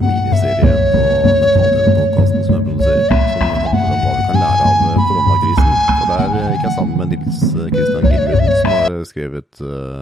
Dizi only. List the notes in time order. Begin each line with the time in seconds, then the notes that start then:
0.01 F#5
0.33 E5
0.64 C#5
2.79 C#5
3.09 E5
3.67 G#5
3.73 F#5
4.35 G#5
4.97 B5
5.57 G#5
6.18 F#5
6.26 G#5
6.33 F#5
6.41 G#5
6.47 F#5
6.55 G#5
6.64 F#5
7.73 B4
8.03 C#5
8.11 E5
8.18 C#5
8.27 E5
8.33 C#5
8.39 E5
8.48 C#5
8.66 E5